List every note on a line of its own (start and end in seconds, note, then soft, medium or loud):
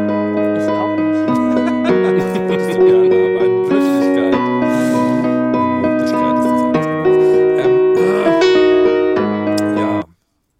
0.00 1.90 G#2 medium
0.00 1.77 G#3 medium
0.00 0.37 D#4 medium
0.08 0.67 B4 soft
0.37 0.96 D#4 soft
0.68 1.55 B4 medium
0.98 1.96 D#4 soft
1.28 1.96 B3 medium
1.56 1.88 B4 medium
1.89 5.39 F#3 medium
1.89 2.48 A#4 medium
2.19 2.80 F#4 medium
2.49 3.10 A#4 medium
2.80 3.40 F#4 soft
3.11 4.00 A#4 medium
3.40 4.61 F#4 soft
3.71 4.38 C#4 medium
4.01 4.32 A#4 medium
4.33 6.75 B2 medium
4.33 4.92 B4 medium
4.62 5.23 D#4 medium
4.93 5.52 B4 medium
5.24 5.83 D#4 medium
5.54 6.44 B4 medium
5.84 7.04 D#4 medium
6.13 6.81 B3 soft
6.45 6.74 B4 medium
6.74 10.02 D#3 medium
6.74 7.32 A#4 medium
7.04 7.63 F#4 medium
7.33 7.95 A#4 medium
7.64 8.25 F#4 soft
7.97 8.84 A#4 medium
8.26 8.41 E4 soft
8.41 9.23 F#4 soft
8.55 9.46 D#4 medium
8.85 9.16 A#4 medium
9.16 10.02 G#2 medium
9.16 9.75 B4 medium
9.46 10.02 D#4 soft
9.76 10.02 B4 medium